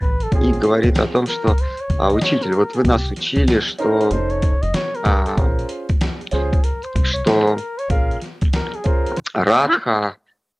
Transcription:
Already playing: flugelhorn B4
0.00 fingered electric bass A1, kick, closed hi-hat
0.20 flugelhorn A4, closed hi-hat
0.32 fingered electric bass A#1, upright piano C4 C#4 F4 G#4, flugelhorn G#4, kick, closed hi-hat
0.53 closed hi-hat
0.63 closed hi-hat
0.83 kick, closed hi-hat
0.95 snare, closed hi-hat
1.16 closed hi-hat
1.26 flugelhorn A#4, snare, closed hi-hat
1.47 kick, closed hi-hat
1.58 flugelhorn C5, closed hi-hat
1.77 flugelhorn C#5, closed hi-hat
1.90 fingered electric bass C#2, kick, closed hi-hat
2.10 flugelhorn D#5, closed hi-hat
2.21 flugelhorn C#5, snare, closed hi-hat
2.42 flugelhorn A#4, closed hi-hat
2.52 closed hi-hat
2.73 flugelhorn G#4, closed hi-hat
2.85 fingered electric bass C2, flugelhorn G4, kick, closed hi-hat
3.06 closed hi-hat
3.16 snare, closed hi-hat
3.36 kick, closed hi-hat
3.48 snare, closed hi-hat
3.68 closed hi-hat
3.78 upright piano C#4 D#4 A#4 C5, flugelhorn A#4, closed hi-hat
4.01 closed hi-hat
4.11 fingered electric bass F1, upright piano C#4 D#4 A4 C5, flugelhorn C5, closed hi-hat
4.30 flugelhorn C#5, closed hi-hat
4.42 kick, closed hi-hat
4.62 fingered electric bass F1, flugelhorn D#5, closed hi-hat
4.74 flugelhorn C#5, snare, closed hi-hat
4.95 flugelhorn A#4, closed hi-hat
5.05 kick, closed hi-hat
5.26 flugelhorn A4, closed hi-hat
5.37 fingered electric bass A#1, upright piano C#4 F4 G#4 C5, flugelhorn A#4, kick, closed hi-hat
5.59 closed hi-hat
5.69 closed hi-hat
5.89 kick, closed hi-hat
6.01 snare, closed hi-hat
6.21 closed hi-hat
6.31 fingered electric bass C#2, upright piano C#4 F4 G#4 C5, flugelhorn G#4, snare, closed hi-hat
6.53 kick, closed hi-hat
6.64 flugelhorn A#4, closed hi-hat
6.83 flugelhorn C5, closed hi-hat
6.95 fingered electric bass C2, kick, closed hi-hat
7.14 flugelhorn C#5, closed hi-hat
7.25 flugelhorn C5, snare, closed hi-hat
7.46 flugelhorn A#4, closed hi-hat
7.58 closed hi-hat
7.78 flugelhorn C#5, closed hi-hat
7.89 fingered electric bass A#1, upright piano C#4 F4 G#4 A#4, flugelhorn F5, kick, closed hi-hat
8.11 closed hi-hat
8.21 snare, closed hi-hat
8.41 kick, closed hi-hat
8.53 flugelhorn A#4, snare, closed hi-hat
8.74 flugelhorn G#4, closed hi-hat
8.84 upright piano C#4 F4 G#4 C5, flugelhorn A#4, kick, closed hi-hat
9.06 closed hi-hat
9.16 closed hi-hat

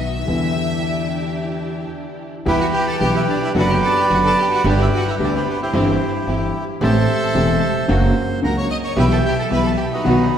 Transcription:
Already playing: upright bass B1, grand piano B1 B2 D#3 F#3 B3 F#4, string section B3 D#4 F#4
0.00 violin section E5
0.26 upright bass E2, grand piano E2 D3 E3 G3 B3, string section D4 E4 G4
0.30 grand piano E4
2.46 grand piano E2 E3 G3 B3 G4, upright bass E2, string section B3 E4 G4, violin section E4, bandoneon G4 B4 E5
2.60 violin section F#4, bandoneon F#5
2.74 violin section G4, bandoneon G5
2.87 violin section A4, bandoneon A5
2.99 upright bass B1, grand piano B1 B2 E3 G3 B3 G4, string section B3 E4 G4, violin section G4
3.03 bandoneon G5
3.14 violin section E4, bandoneon E5
3.28 violin section D4, bandoneon D5
3.42 violin section E4, bandoneon E5
3.55 upright bass F#1, grand piano F#2 D3 F#3 B3 F#4, string section B3 D4 F#4, violin section F#4, bandoneon F#5
3.59 bandoneon B4 D5
3.68 violin section G4
3.73 bandoneon G5
3.81 violin section A4
3.86 bandoneon A5
3.95 violin section G4
4.01 bandoneon G5
4.10 upright bass F#1, grand piano F#2 D3 F#3 B3 F#4, string section B3 D4 F#4, violin section F#4
4.14 bandoneon F#5
4.24 violin section A4, bandoneon A5
4.37 violin section G4
4.42 bandoneon G5
4.51 violin section F#4
4.56 bandoneon F#5
4.64 upright bass G1, grand piano G1 G2 D3 G3 B3 G4, string section B3 D4 G4, violin section D4
4.69 bandoneon G4 B4 D5
4.79 violin section E4, bandoneon E5
4.93 violin section F#4, bandoneon F#5
5.08 violin section E4, bandoneon E5
5.19 upright bass D2, grand piano D2 D3 G3 B3 G4, string section B3 D4 G4, violin section D4
5.24 bandoneon D5
5.34 violin section C4, bandoneon C5
5.47 violin section B3, bandoneon B4
5.62 violin section C4, bandoneon E4 G4 C5
5.73 upright bass G1, grand piano G1 G2 E3 G3 C4 G4, string section C4 E4 G4
6.27 upright bass G1, grand piano G1 G2 E3 G3 C4 G4, string section C4 E4 G4
6.81 upright bass A1, grand piano A1 A2 E3 A3 C4 G4, string section A3 C4 G4, violin section A4, bandoneon C5 E5 A5
7.34 upright bass E1, grand piano E1 E2 E3 A3 C4 G4, string section A3 C4 G4
7.88 upright bass F#1, grand piano F#2 C#3 F#3 A#3 F#4, string section A#3 C#4 F#4
8.42 grand piano C#2 C#3 F#3 A#3 F#4, upright bass C#2, string section A#3 C#4 F#4, violin section A#4, bandoneon A#5
8.57 violin section C#5, bandoneon C#6
8.71 violin section D#5, bandoneon D#6
8.84 violin section C#5, bandoneon C#6
8.96 upright bass B1, grand piano B1 B2 E3 G3 B3 G4, string section B3 E4 G4, violin section B4, bandoneon E5 G5 B5
9.12 violin section A4, bandoneon A5
9.26 violin section G4, bandoneon G5
9.39 violin section A4, bandoneon A5
9.50 grand piano B1 B2 E3 G3 B3 G4, upright bass B1, string section B3 E4 G4, violin section B4, bandoneon B5
9.64 violin section A4, bandoneon A5
9.77 violin section G4, bandoneon G5
9.91 violin section D#4, bandoneon F#4 B4 D#5
10.04 grand piano B1 B2 D#3 F#3 B3 F#4, upright bass B1, string section B3 D#4 F#4

